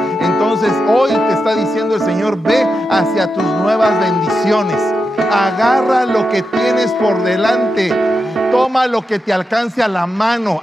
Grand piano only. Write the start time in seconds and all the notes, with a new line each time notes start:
0.20 A3 C#4 F#4
0.65 A3 C#4 F#4
1.09 A3 D4 E4
1.55 A3 D4 E4
2.00 A3 D4 E4
2.45 A3 D4 E4
2.91 A3 D4 E4
3.38 A3 D4 E4
3.82 A3 E4 F#4
4.26 A3 E4 F#4
4.72 A3 E4 F#4
5.18 A3 E4 F#4
5.62 A3 E4 F#4
6.08 A3 E4 F#4
6.53 A3 E4 F#4
7.00 A3 E4 F#4
7.44 A3 E4 F#4
7.90 A3 E4 F#4
8.35 A3 E4 F#4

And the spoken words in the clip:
Entonces hoy te está diciendo el Señor, ve hacia tus nuevas bendiciones. Agarra lo que tienes por delante. Toma lo que te alcance a la mano.